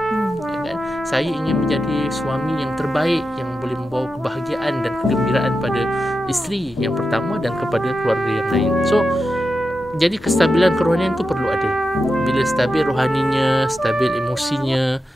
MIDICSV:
0, 0, Header, 1, 3, 480
1, 0, Start_track
1, 0, Key_signature, 0, "major"
1, 0, Tempo, 875912
1, 828, Time_signature, 4, 2, 24, 8
1, 4674, Tempo, 863309
1, 8134, End_track
2, 0, Start_track
2, 0, Title_t, "Muted trumpet"
2, 0, Program_c, 0, 59
2, 0, Note_on_c, 0, 69, 85
2, 220, Note_on_c, 0, 62, 69
2, 228, Note_off_c, 0, 69, 0
2, 371, Note_on_c, 0, 64, 72
2, 379, Note_off_c, 0, 62, 0
2, 695, Note_on_c, 0, 60, 66
2, 703, Note_off_c, 0, 64, 0
2, 2125, Note_off_c, 0, 60, 0
2, 2141, Note_on_c, 0, 62, 52
2, 2298, Note_on_c, 0, 64, 65
2, 2307, Note_off_c, 0, 62, 0
2, 2794, Note_on_c, 0, 69, 81
2, 2802, Note_off_c, 0, 64, 0
2, 3098, Note_off_c, 0, 69, 0
2, 3112, Note_on_c, 0, 67, 78
2, 3553, Note_off_c, 0, 67, 0
2, 3777, Note_on_c, 0, 64, 65
2, 4089, Note_on_c, 0, 65, 67
2, 4097, Note_off_c, 0, 64, 0
2, 4237, Note_on_c, 0, 67, 80
2, 4245, Note_off_c, 0, 65, 0
2, 4723, Note_on_c, 0, 73, 85
2, 4732, Note_off_c, 0, 67, 0
2, 5056, Note_on_c, 0, 71, 77
2, 5065, Note_off_c, 0, 73, 0
2, 5509, Note_off_c, 0, 71, 0
2, 5684, Note_on_c, 0, 69, 71
2, 6018, Note_on_c, 0, 65, 64
2, 6026, Note_off_c, 0, 69, 0
2, 6147, Note_on_c, 0, 66, 48
2, 6155, Note_off_c, 0, 65, 0
2, 6176, Note_on_c, 0, 67, 86
2, 6184, Note_off_c, 0, 66, 0
2, 6655, Note_on_c, 0, 72, 86
2, 6663, Note_off_c, 0, 67, 0
2, 6971, Note_on_c, 0, 67, 81
2, 6979, Note_off_c, 0, 72, 0
2, 7135, Note_on_c, 0, 69, 87
2, 7143, Note_off_c, 0, 67, 0
2, 7583, Note_off_c, 0, 69, 0
2, 7597, Note_on_c, 0, 74, 92
2, 7925, Note_on_c, 0, 62, 72
2, 7933, Note_off_c, 0, 74, 0
2, 8089, Note_on_c, 0, 64, 78
2, 8097, Note_off_c, 0, 62, 0
2, 8134, Note_off_c, 0, 64, 0
2, 8134, End_track
3, 0, Start_track
3, 0, Title_t, "Grand piano"
3, 0, Program_c, 1, 0
3, 0, Control_c, 1, 64, 127
3, 0, Note_on_c, 1, 36, 41
3, 0, Note_on_c, 1, 48, 37
3, 0, Note_on_c, 1, 57, 38
3, 0, Note_on_c, 1, 62, 34
3, 0, Note_on_c, 1, 64, 47
3, 798, Note_off_c, 1, 36, 0
3, 806, Note_on_c, 1, 36, 42
3, 810, Note_off_c, 1, 48, 0
3, 818, Note_on_c, 1, 48, 39
3, 827, Note_off_c, 1, 57, 0
3, 835, Note_on_c, 1, 57, 37
3, 838, Note_off_c, 1, 62, 0
3, 845, Note_off_c, 1, 64, 0
3, 849, Note_on_c, 1, 62, 37
3, 864, Note_on_c, 1, 64, 42
3, 2748, Note_off_c, 1, 36, 0
3, 2753, Note_off_c, 1, 48, 0
3, 2754, Note_off_c, 1, 57, 0
3, 2755, Note_off_c, 1, 62, 0
3, 2758, Note_on_c, 1, 36, 43
3, 2761, Note_on_c, 1, 48, 44
3, 2761, Note_on_c, 1, 76, 50
3, 2762, Note_on_c, 1, 57, 39
3, 2763, Note_on_c, 1, 62, 43
3, 2767, Control_c, 1, 64, 0
3, 2777, Note_off_c, 1, 64, 0
3, 2870, Control_c, 1, 64, 127
3, 3709, Note_on_c, 1, 50, 37
3, 3715, Note_on_c, 1, 59, 31
3, 3725, Note_on_c, 1, 67, 39
3, 4664, Note_on_c, 1, 40, 47
3, 4670, Note_off_c, 1, 50, 0
3, 4671, Note_on_c, 1, 47, 41
3, 4672, Note_off_c, 1, 59, 0
3, 4674, Note_off_c, 1, 36, 0
3, 4675, Note_off_c, 1, 48, 0
3, 4675, Note_off_c, 1, 76, 0
3, 4676, Note_off_c, 1, 57, 0
3, 4676, Note_off_c, 1, 62, 0
3, 4678, Note_off_c, 1, 67, 0
3, 4678, Note_on_c, 1, 55, 44
3, 4682, Control_c, 1, 64, 0
3, 4685, Note_on_c, 1, 62, 41
3, 4693, Note_on_c, 1, 66, 51
3, 4787, Control_c, 1, 64, 127
3, 5633, Note_off_c, 1, 40, 0
3, 5635, Note_on_c, 1, 39, 52
3, 5636, Note_on_c, 1, 51, 47
3, 5636, Note_on_c, 1, 61, 42
3, 5637, Note_off_c, 1, 47, 0
3, 5639, Note_on_c, 1, 57, 47
3, 5640, Note_off_c, 1, 55, 0
3, 5643, Note_on_c, 1, 67, 51
3, 5644, Note_off_c, 1, 62, 0
3, 5644, Control_c, 1, 64, 0
3, 5648, Note_off_c, 1, 66, 0
3, 5726, Control_c, 1, 64, 127
3, 6572, Note_on_c, 1, 38, 43
3, 6584, Note_on_c, 1, 50, 37
3, 6594, Note_off_c, 1, 39, 0
3, 6594, Note_off_c, 1, 51, 0
3, 6594, Note_off_c, 1, 61, 0
3, 6596, Note_off_c, 1, 57, 0
3, 6598, Note_off_c, 1, 67, 0
3, 6603, Control_c, 1, 64, 0
3, 6604, Note_on_c, 1, 53, 40
3, 6612, Note_on_c, 1, 60, 37
3, 6629, Note_on_c, 1, 76, 46
3, 6705, Control_c, 1, 64, 127
3, 8134, Note_off_c, 1, 38, 0
3, 8134, Note_off_c, 1, 50, 0
3, 8134, Note_off_c, 1, 53, 0
3, 8134, Note_off_c, 1, 60, 0
3, 8134, Note_off_c, 1, 76, 0
3, 8134, End_track
0, 0, End_of_file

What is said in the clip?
Hmm. ya kan? Saya ingin menjadi suami yang terbaik yang boleh membawa kebahagiaan dan kegembiraan pada isteri yang pertama dan kepada keluarga yang lain. So jadi kestabilan kerohanian itu perlu ada. Bila stabil rohaninya stabil emosinya